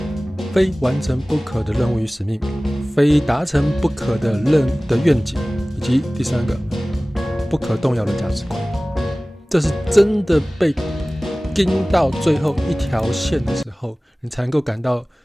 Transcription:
Already playing: D#2 G#3 F#4 C5
0.16 closed hi-hat
0.27 F#2
0.37 G#3 F#4 C5, snare, closed hi-hat
0.60 D#2, kick, closed hi-hat
0.72 closed hi-hat
0.83 F#2 G#3 F#4 C5, snare, closed hi-hat
1.07 F#2, kick, closed hi-hat
1.18 snare
1.29 A#4 F#5, snare, closed hi-hat
1.51 D2 C5 G#5, closed hi-hat
1.73 C#2 G#3 F4 C#5, kick, snare, crash
2.41 C#2 G#3 F4 G#4, kick, snare
2.64 C#2 G#3 F4, kick, snare
3.10 C#2 F4 C#5, kick, snare, crash
3.55 C#2 G#3 F4 C#5, kick, snare, crash
3.78 kick, closed hi-hat
3.90 closed hi-hat
4.00 C2 G#3 F4 C#5, snare, closed hi-hat
4.22 C2 G#3 F4 D#5, closed hi-hat
4.34 closed hi-hat
4.45 C#2 G#3 F4 C#5, snare, closed hi-hat
4.68 kick, closed hi-hat
4.79 A#1, snare
4.90 G#1 G#3 F4 C#5, snare, closed hi-hat
5.13 F#1, kick, closed hi-hat
5.35 F1 G#3 F4 C5, kick, snare, closed hi-hat
5.58 kick, closed hi-hat
5.70 closed hi-hat
5.80 G#3 F4 C5, snare, closed hi-hat
6.03 F1 G#3 F4 C5, closed hi-hat
6.15 closed hi-hat
6.25 F1 G#3 F4 C5, snare, closed hi-hat
6.49 kick, closed hi-hat
6.60 G#1
6.70 F1 G#3 F4 C5, snare, closed hi-hat
6.93 F#1, kick, closed hi-hat
7.15 F1 A#3 F4 C#5, kick, snare, closed hi-hat
7.39 kick, closed hi-hat
7.60 A#1 A#3 F4 C#5, snare, closed hi-hat
7.83 A#3 F4 A#4, closed hi-hat
7.95 A#1, closed hi-hat
8.05 C2 A#3 F4 C#5, snare, closed hi-hat
8.29 kick, closed hi-hat
8.40 A#1, snare
8.51 G#1 G#4 F5, snare, closed hi-hat
8.74 G1 C#5 A#5, kick, closed hi-hat
8.95 F#1 A#3 F#4 C#5, kick, snare, crash
9.63 F#1 A#3 F#4 C#5, kick, snare
9.86 F#1 A#3 F#4 A#4, kick, snare
10.32 F#1, kick, snare, crash
10.77 D#2 A#3 D#4 F#4 D#5, kick, snare, crash
10.88 ride
11.00 D#2, kick, ride
11.11 ride
11.22 A#3 D#4 F#4 D#5, snare, ride
11.34 muted picked electric bass stroke
11.44 D#2, kick, ride
11.66 F#2 A#3 D#4 F#4 D#5, snare, ride
11.90 F2, kick, ride
12.12 G#1 C#5 A#5, snare, ride
12.35 G1 A#4 F#5, ride
12.57 F#1 A#3 C#4 F#4 C#5, kick, snare, ride
12.70 ride
12.80 F#1, kick, ride
12.92 ride
13.02 F#2 A#3 C#4 F#4 C#5, snare, ride
13.25 C#2, kick, ride
13.47 C2 A#3 C#4 F#4 C#5, snare, ride

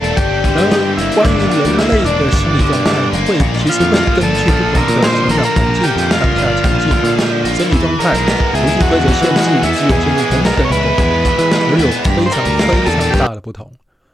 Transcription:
Already playing: E1 G2 G3 A#3 D4 A4
0.04 closed hi-hat
0.16 G1 G3 G4, kick, closed hi-hat
0.44 D3, kick, closed hi-hat
0.58 G2, closed hi-hat
0.71 G3, snare, closed hi-hat
0.97 G1 A#3 E4, closed hi-hat
1.12 closed hi-hat
1.22 G1 G2 D4, kick, closed hi-hat
1.38 snare
1.51 G3, closed hi-hat
1.65 D2, closed hi-hat
1.78 A#3 E4, snare, closed hi-hat
1.92 kick
2.04 E1 D4, closed hi-hat
2.33 G1 G3, kick, closed hi-hat
2.59 D3, kick, closed hi-hat
2.73 G2, closed hi-hat
2.85 G3, snare, closed hi-hat
3.13 G1 A#3, closed hi-hat
3.26 closed hi-hat
3.40 A#1 A#2, kick, closed hi-hat
3.53 snare
3.67 F3 F4, closed hi-hat
3.80 F2, closed hi-hat
3.94 A#3, snare, closed hi-hat
4.07 kick
4.21 G1 D4 A4, closed hi-hat
4.35 closed hi-hat
4.48 A#1 F3, kick, closed hi-hat
4.75 D3 A#4, kick, closed hi-hat
4.88 A#2, closed hi-hat
5.02 F3 C5, snare, closed hi-hat
5.29 A#1 A#3 A#4, closed hi-hat
5.38 A4
5.43 A#4, closed hi-hat
5.56 A#1 A#2, kick, closed hi-hat
5.83 F3 G4, closed hi-hat
5.96 F2, closed hi-hat
6.11 A#3 F4, snare, closed hi-hat
6.24 kick
6.36 G1 D4, closed hi-hat
6.64 A#1 F3, kick, closed hi-hat
6.91 D3, kick, closed hi-hat
7.03 A#2, closed hi-hat
7.18 F3, snare, closed hi-hat
7.45 A#1 A#3, closed hi-hat
7.59 closed hi-hat
7.71 E2 E3 B3 G#4 E5 G#5, kick, closed hi-hat
7.99 G#3 A#4, closed hi-hat
8.13 B1, closed hi-hat
8.26 B3, snare, closed hi-hat
8.40 kick
8.53 C#2 E4 G#4, closed hi-hat
8.67 closed hi-hat
8.80 E2 G#3 F#4, kick, closed hi-hat
9.08 E3, kick, closed hi-hat
9.22 E3, closed hi-hat
9.35 G#3, snare, closed hi-hat
9.62 E2 B3 E4, closed hi-hat
9.76 closed hi-hat
9.89 E2 E3 G#4, kick, closed hi-hat
10.17 G#3, closed hi-hat
10.30 B1, closed hi-hat
10.44 B3 A#4, snare, closed hi-hat
10.57 kick
10.65 C#5
10.70 C#2 E4 B4, closed hi-hat
10.98 E2 G#3, kick, closed hi-hat
11.25 E3, kick, closed hi-hat
11.39 E3, closed hi-hat
11.51 G#3, snare, closed hi-hat
11.79 E2 B3, closed hi-hat
11.91 closed hi-hat
12.04 G2 G4 A#4 D5 G5, kick, closed hi-hat
12.26 C5
12.32 G3 A#4, closed hi-hat
12.45 D2, closed hi-hat
12.59 A#3, snare, closed hi-hat
12.73 kick
12.86 E2 D4 A4, closed hi-hat
13.01 closed hi-hat
13.10 G2 G3 G4, kick, closed hi-hat

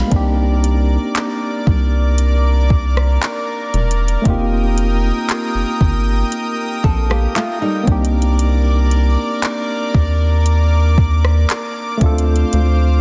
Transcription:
Already playing: G#3 B3 D4 F4 G4 B5
0.08 A#3 C4, kick, closed hi-hat
0.12 C2 D4 D#4 A#4 D5 D6
0.16 G4
0.64 closed hi-hat
1.15 clap, closed hi-hat
1.67 C2, kick
2.18 closed hi-hat
2.70 kick
2.97 cross-stick
3.23 clap, closed hi-hat
3.74 E1, closed hi-hat
3.91 closed hi-hat
4.08 closed hi-hat
4.22 F1 A3 C4 G5 D#6, kick, closed hi-hat
4.26 A#3 D#4 F4
4.30 G4
4.78 closed hi-hat
5.29 clap, closed hi-hat
5.55 G1
5.81 G1, kick
6.32 closed hi-hat
6.84 A#1 C4 A4, kick
7.10 A#3 G4, cross-stick
7.36 A3 F4, clap, closed hi-hat
7.62 G3 D#4
7.83 A#3 C4 D6
7.87 C2 D4 D#4 A#4 D5, kick, closed hi-hat
7.92 G4
8.05 closed hi-hat
8.22 closed hi-hat
8.39 closed hi-hat
8.91 closed hi-hat
9.43 clap, closed hi-hat
9.94 D#2, kick
10.46 closed hi-hat
10.98 kick
11.25 cross-stick
11.50 clap, closed hi-hat
11.97 D2 A3 C4 C5 F5, kick, closed hi-hat
12.02 D4 F4
12.06 A4
12.18 closed hi-hat
12.36 closed hi-hat
12.53 D2, closed hi-hat

